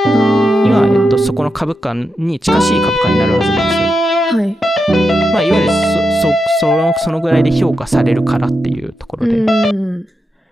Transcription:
X:1
M:4/4
L:1/16
Q:"Swing 16ths" 1/4=99
K:Em
V:1 name="Overdriven electric guitar"
G8 z8 | B6 G E E4 z2 e d | B e e d B e e8 z2 | z12 z2 e d |]
V:2 name="Reed electric piano"
[A,,B,CD]2 z2 [A,,B,CG]6 z6 | [E,,G,DF]2 z2 [E,,G,DF]6 z6 | [E,,G,DF]2 z2 [E,,G,DA]6 z2 g2 e2 | [C,B,DE]2 z2 [C,B,DE]6 z6 |]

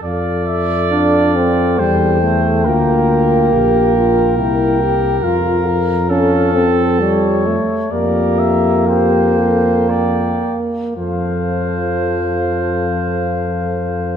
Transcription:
X:1
M:3/4
L:1/8
Q:1/4=67
K:F
V:1 name="Trumpet"
f e f2 g2- | g4 g2 | f2 f z _d2 | d e g2 g z |
f6 |]
V:2 name="Trumpet"
d4 c2 | B6- | B2 A3 z | B2 c2 d z |
c6 |]
V:3 name="French horn"
A6 | F2 G F E G | F B A3 z | G2 G A B z |
A6 |]
V:4 name="Trombone"
z2 D C G, A, | B,6 | z2 _D C G, A, | B,6 |
F,6 |]
V:5 name="Bass trombone" clef=bass
F,,4 E,,2 | D,,2 B,,,2 C,,2 | F,,4- F,, z | F,,4- F,, z |
F,,6 |]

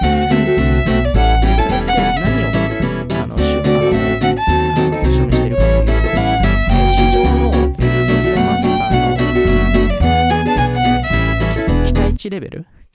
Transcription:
X:1
M:4/4
L:1/8
Q:"Swing" 1/4=217
K:Amix
V:1 name="Violin"
f2 e4- e d | f2 g a g f2 e- | e3 z4 z | d2 d2 e2 f a- |
a2 z4 z c- | c2 e2 f2 e2 | g6 z2 | e4 f2 g2 |
f2 e4- e d | f2 ^g a g f2 e- | e3 z4 z |]
V:2 name="Steel-string acoustic guitar"
[D,A,=CFA] z [D,A,CFA] [CFA] [D,A,CFA] z [D,A,CFA] z | [E,G,CEA] z [E,G,CEA] [CEA] [E,G,CEA] z [E,G,CEA] z | [E,G,CEA] z [E,G,CEA] [CEA] [E,G,CEA] z [E,G,CEA] z | [D,A,=CFA] z [D,A,CFA] [CFA] [D,A,CFA] z [D,A,CFA] z |
[^D,F,^B,^DA] z [D,F,B,DA] [B,DA] [D,F,B,DA] z [D,F,B,DA] z | [E,G,CEA] z [E,G,CEA] [CEA] [E,G,CEA] z [E,G,CEA] z | [C,E,^A,CF] z [C,E,A,CF] [A,CF] [C,E,A,CF] z [C,E,A,CF] z | [B,,F,A,DF] z [B,,F,A,DF] [A,DF] [B,,F,A,DF] z [B,,F,A,DF] z |
[B,,F,A,DF] z [B,,F,A,DF] [A,DF] [B,,F,A,DF] z [B,,F,A,DF] z | [E,B,D^G] z [E,B,DG] [B,DG] [E,B,DG] z [E,B,DG] z | [E,G,CEA] z [E,G,CEA] [CEA] [E,B,D^G] z [E,B,DG] z |]
V:3 name="Upright bass" clef=bass
D,,4 =C,,2 B,,,2 | A,,,4 E,,,4 | A,,,4 E,,,4 | D,,4 A,,,4 |
^D,,4 ^B,,,2 =B,,,2 | A,,,4 A,,,2 G,,,2 | F,,,4 C,,4 | B,,,4 F,,,4 |
B,,,4 F,,,4 | E,,4 B,,,4 | A,,,4 E,,,4 |]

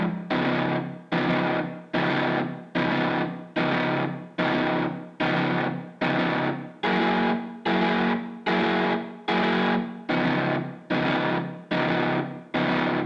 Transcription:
X:1
M:4/4
L:1/8
Q:"Swing" 1/4=147
K:Dbmix
V:1 name="Overdriven electric guitar"
z [D,F,CE] [D,F,CE] z2 [D,F,CE] [D,F,CE] z | z [D,F,CE] [D,F,CE] z2 [D,F,CE] [D,F,CE] z | z [D,F,CE] [D,F,CE] z2 [D,F,CE] [D,F,CE] z | z [D,F,CE] [D,F,CE] z2 [D,F,CE] [D,F,CE] z |
z [G,B,_FA] [G,B,FA] z2 [G,B,FA] [G,B,FA] z | z [G,B,_FA] [G,B,FA] z2 [G,B,FA] [G,B,FA] z | z [D,F,CE] [D,F,CE] z2 [D,F,CE] [D,F,CE] z | z [D,F,CE] [D,F,CE] z2 [D,F,CE] [D,F,CE] z |]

